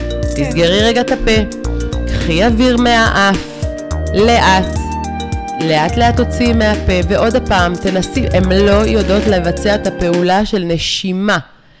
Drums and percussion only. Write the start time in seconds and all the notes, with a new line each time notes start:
0.10 closed hi-hat, claves
0.23 kick, closed hi-hat
0.26 closed hi-hat
0.28 closed hi-hat
0.31 closed hi-hat
0.36 closed hi-hat
0.39 closed hi-hat
0.51 closed hi-hat
0.67 closed hi-hat, claves
0.79 kick, closed hi-hat
0.95 closed hi-hat
1.08 snare, closed hi-hat
1.30 closed hi-hat
1.36 kick
1.52 closed hi-hat
1.64 closed hi-hat
1.80 closed hi-hat
1.93 kick, closed hi-hat, claves
2.09 closed hi-hat
2.21 snare, closed hi-hat
2.37 closed hi-hat, claves
2.49 kick
2.65 closed hi-hat
2.78 closed hi-hat
2.93 closed hi-hat
3.06 kick, closed hi-hat
3.22 closed hi-hat
3.34 snare, closed hi-hat
3.50 closed hi-hat
3.62 kick, closed hi-hat
3.78 closed hi-hat
3.91 closed hi-hat
4.07 closed hi-hat
4.19 kick, closed hi-hat, claves
4.35 closed hi-hat
4.47 snare, closed hi-hat
4.63 closed hi-hat, claves
4.66 closed hi-hat
4.70 closed hi-hat
4.73 kick, closed hi-hat
4.76 closed hi-hat
4.92 closed hi-hat
5.04 closed hi-hat
5.20 closed hi-hat, claves
5.32 kick, closed hi-hat
5.48 closed hi-hat
5.61 snare, closed hi-hat
5.69 snare
5.77 snare, closed hi-hat
5.83 snare
5.89 kick, closed hi-hat
5.93 kick
5.97 kick
6.01 kick
6.05 kick, closed hi-hat
6.08 kick
6.11 kick
6.14 kick, closed hi-hat
6.33 closed hi-hat
6.46 closed hi-hat
6.53 kick
6.61 closed hi-hat
6.74 snare, closed hi-hat
6.90 closed hi-hat, claves
6.96 claves
7.02 kick, closed hi-hat, claves
7.10 claves
7.18 closed hi-hat
7.31 closed hi-hat
7.46 closed hi-hat
7.59 kick, closed hi-hat
7.75 closed hi-hat
7.77 closed hi-hat
7.81 closed hi-hat
7.83 closed hi-hat
7.85 snare, closed hi-hat
7.87 closed hi-hat
8.03 closed hi-hat, claves
8.15 kick, closed hi-hat
8.19 kick
8.23 kick
8.27 kick
8.31 kick, closed hi-hat
8.34 kick
8.37 kick
8.41 kick, closed hi-hat
8.60 closed hi-hat
8.72 kick, closed hi-hat, claves
8.76 closed hi-hat
8.80 closed hi-hat
8.84 closed hi-hat
8.88 closed hi-hat
9.00 snare, closed hi-hat
9.04 snare
9.08 snare
9.12 snare
9.16 snare, claves
9.19 snare
9.22 snare
9.25 kick, snare, closed hi-hat
9.44 closed hi-hat
9.57 closed hi-hat
9.73 closed hi-hat, claves
9.85 closed hi-hat
10.01 closed hi-hat
10.13 snare, closed hi-hat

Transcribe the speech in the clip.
כן. תסגרי רגע את הפה, קחי אוויר מהאף, לאט, לאט לאט תוציאי מהפה, ועוד הפעם, תנסי, הן לא יודעות לבצע את הפעולה של נשימה.